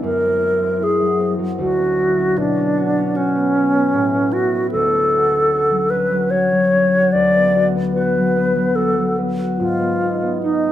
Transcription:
Already playing: harp F#3 E4
0.02 harp F#2, alto flute A#4
0.24 harp C4
0.43 harp E4
0.62 harp C4
0.81 harp E4, alto flute G#4
1.01 harp F#3
1.19 harp C4
1.39 harp F#3
1.58 harp D2, alto flute F#4
1.78 harp C#4
1.99 harp E4
2.18 harp C#4
2.37 harp B2, alto flute D4
2.56 harp C#4
2.77 harp F#4
2.97 harp C#4
3.16 alto flute C#4, harp F#4
3.35 harp B3
3.55 harp C#4
3.74 harp B3
3.94 harp A2
4.14 harp B3
4.33 harp E4, alto flute F#4
4.54 harp B3
4.71 harp D2, alto flute A4
4.94 harp C#4
5.13 harp F#4
5.32 harp C#4
5.52 harp F#4
5.71 harp F#3
5.90 harp C#4, alto flute B4
6.11 harp F#3
6.31 harp F#4, alto flute C#5
6.52 harp F#3
6.72 harp C#4
6.94 harp F#4
7.12 harp D2, alto flute D5
7.36 harp B3
7.56 harp F#4
7.76 harp B3
7.94 harp F#4, alto flute B4
8.17 harp F#3
8.36 harp B3
8.56 harp F#3
8.76 harp F#4, alto flute A4
8.98 harp F#3
9.18 harp B3
9.38 harp F#4
9.58 harp G#2, alto flute F4
9.79 harp B3
10.01 harp D#4
10.22 harp B3
10.43 alto flute D#4, harp D#4
10.66 harp G#3

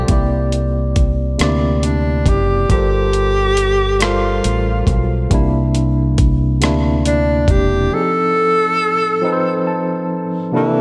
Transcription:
Already playing: tine electric piano G3 F4 A4 C5, clean electric guitar G4
0.08 fingered electric bass C2, tine electric piano C3 A#3 E4, kick, closed hi-hat
0.12 tine electric piano D5
0.52 closed hi-hat
0.96 kick, closed hi-hat
1.39 fingered electric bass D2, tine electric piano C3 A#3 D4, cross-stick, closed hi-hat
1.43 tine electric piano D5
1.48 tine electric piano E4
1.83 tenor saxophone D4, closed hi-hat
2.26 fingered electric bass F#1, tenor saxophone G4, kick, closed hi-hat
2.69 fingered electric bass G1, tine electric piano G3 F4 A4 A#4, tenor saxophone G4, kick, closed hi-hat
2.73 tine electric piano C5
3.13 closed hi-hat
3.57 closed hi-hat
3.99 tine electric piano G3 F4 A4 A#4, tenor saxophone F4, cross-stick, closed hi-hat
4.04 tine electric piano C5
4.44 fingered electric bass A1, closed hi-hat
4.87 fingered electric bass B1, kick, closed hi-hat
5.30 fingered electric bass C2, tine electric piano C3 A#3 D4, kick, closed hi-hat
5.34 tine electric piano E4
5.75 closed hi-hat
6.18 kick, closed hi-hat
6.60 fingered electric bass D2, tine electric piano C3 A#3 D4, cross-stick, closed hi-hat
6.65 tine electric piano E4
7.05 tenor saxophone D4, closed hi-hat
7.48 fingered electric bass E1, tenor saxophone G4, kick, closed hi-hat
7.92 tine electric piano F3 C4 D#4, tenor saxophone A4
7.96 tine electric piano G#4
8.02 tine electric piano A4
9.21 tine electric piano F3 C4 D#4
9.26 tine electric piano B4
9.33 tine electric piano C5
9.67 tine electric piano A5
10.52 tine electric piano C3 A#3 D4 E4
10.56 tenor saxophone E3, tine electric piano A4

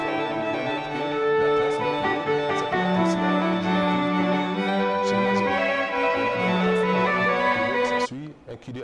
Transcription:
Already playing: viola D3, cello E4
0.07 violin C#5 G5
0.19 violin E5 A5
0.31 violin C#5 G5
0.42 viola D3, violin E5 A5
0.54 violin C#5 G5
0.65 violin E5 A5
0.76 violin C#5 G5
0.87 viola D3, violin A4 F#5
0.99 violin D5 A5
1.11 violin A4 F#5, cello A4
1.21 violin D5 A5
1.33 viola D3, violin A4 F#5
1.44 violin D5 A5
1.56 violin A4 F#5
1.68 violin D5 A5
1.80 viola D3, violin A4 F#5, cello B4
1.91 violin D5 A5
2.03 cello G4, violin A4 F#5
2.15 violin D5 A5
2.26 viola D3, cello A4, violin A4 F#5
2.37 violin D5 A5
2.49 cello G4, violin A4 F#5
2.60 violin D5 A5
2.72 viola F#3, cello F#4, violin A4 F#5
2.83 violin D5 A5
2.95 cello E4, violin A4 F#5
3.06 violin D5 A5
3.17 viola F#3, cello D4, violin A4 F#5
3.29 violin D5 A5
3.40 cello E4, violin A4 F#5
3.52 violin D5 A5
3.63 viola F#3, cello D4, violin A4 F#5
3.75 violin D5 A5
3.86 violin A4 F#5
3.98 violin D5 A5
4.09 viola F#3, violin A4 F#5
4.21 violin D5 A5
4.32 violin A4 F#5
4.43 violin D5 A5
4.55 viola G3, violin B4 F#5
4.66 violin D5 G5
4.78 cello B4, violin B4 F#5
4.89 violin D5 G5
5.01 viola G3, violin B4 F#5
5.12 violin D5 G5
5.24 violin B4 F#5
5.34 violin D5 G5
5.46 viola C#4, violin C#5 G5, cello C#5
5.57 violin E5
5.68 violin C#5 G5
5.80 violin E5
5.90 viola C#4, cello B4, violin C#5 G5
6.03 violin E5
6.14 violin C#5 G5
6.25 violin E5
6.36 viola F#3, violin C#5 F#5
6.47 violin E5 A5
6.60 cello A4, violin C#5 F#5
6.71 violin E5 A5
6.82 viola F#3, cello B4, violin C#5 F#5
6.93 violin E5 A5
7.04 violin C#5 F#5, cello D5
7.17 violin E5 A5
7.28 viola B3, violin B4 F#5, cello C#5
7.40 violin D5 B5
7.52 violin B4 F#5
7.63 violin D5 B5
7.74 viola B3, cello B4, violin B4 F#5
7.86 violin D5 B5
7.97 violin B4 F#5

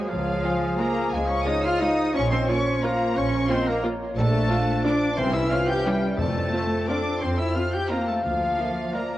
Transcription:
Already playing: bassoon F#3
0.08 double bass section C#2, french horn section F3, cello section F3, bassoon F3, oboe F4, clarinet G#4, flute C#5, violin section F5
0.43 viola section G#3 F4, flute G#5
0.78 viola section G#3 F4, cello section A#3, french horn section A#3, oboe A#4, violin section A#5
1.12 double bass section C#2, cello section G#3, french horn section G#3, oboe G#4, flute F5, violin section G#5
1.26 cello section C#4, french horn section C#4, oboe C#5, violin section C#6
1.45 viola section G#3 F4, cello section D#4, french horn section D#4, flute C#5, oboe D#5, violin section D#6
1.63 cello section F4, french horn section F4, oboe F5, violin section F6
1.80 viola section G#3 F4, cello section D#4, french horn section D#4, oboe D#5, flute F5, violin section D#6
2.13 double bass section A#1, bassoon F3, cello section C#4, french horn section C#4, clarinet F4, oboe C#5, flute D#5, violin section C#6
2.30 cello section C4, french horn section C4, oboe C5, violin section C6
2.47 viola section A#3 F4, cello section C#4, french horn section C#4, flute C#5, oboe C#5, violin section C#6
2.82 viola section A#3 F4, cello section A#3, french horn section A#3, oboe A#4, flute F5, violin section A#5
3.15 double bass section A#1, cello section C#4, french horn section C#4, oboe C#5, violin section C#6
3.48 viola section A#3 F4, cello section C4, french horn section C4, oboe C5, flute D#5, violin section C6
3.66 cello section A#3, french horn section A#3, oboe A#4, violin section A#5
3.83 viola section A#3 F4, flute C#5
4.16 double bass section A#1, bassoon F3, cello section A3, french horn section A3, clarinet D4, oboe A4, flute D5, violin section A5
4.49 viola section D4 F4, flute F5
4.84 cello section D4, viola section D4 F4, french horn section D4, oboe D5, flute D5, violin section D6
5.17 double bass section C2, timpani C3, bassoon E3, cello section C4, french horn section C4, clarinet C#4, oboe C5, flute E5, violin section C6
5.33 french horn section E4, cello section E4, oboe E5, violin section E6
5.50 viola section C#4 E4, cello section F4, french horn section F4, flute C5, oboe F5, violin section F6
5.67 cello section G4, french horn section G4, oboe G5, violin section G6
5.85 cello section G3, french horn section G3, viola section C#4 E4, oboe G4, flute E5, violin section G5
6.18 timpani F2, double bass section F2, bassoon F3, cello section A3, french horn section A3, clarinet C4, oboe A4, flute D5, violin section A5
6.53 viola section C4 F4, flute C5
6.88 viola section C4 F4, cello section D4, french horn section D4, flute A4, oboe D5, violin section D6
7.21 double bass section F2, french horn section C4, cello section C4, oboe C5, flute C5, violin section C6
7.37 french horn section E4, cello section E4, oboe E5, violin section E6
7.55 viola section C4 F4, cello section F4, french horn section F4, oboe F5, violin section F6
7.72 cello section G4, french horn section G4, oboe G5, violin section G6
7.90 cello section A#3, french horn section A#3, viola section C4 F4, oboe A#4, flute F5, violin section A#5
8.07 cello section A3, french horn section A3, oboe A4, violin section A5
8.23 double bass section D2, bassoon F3, cello section F3, french horn section F3, clarinet A#3, oboe F4, violin section F5
8.58 viola section A#3 F4, flute E5
8.94 viola section A#3 F4, cello section A#3, french horn section A#3, oboe A#4, flute D5, violin section A#5

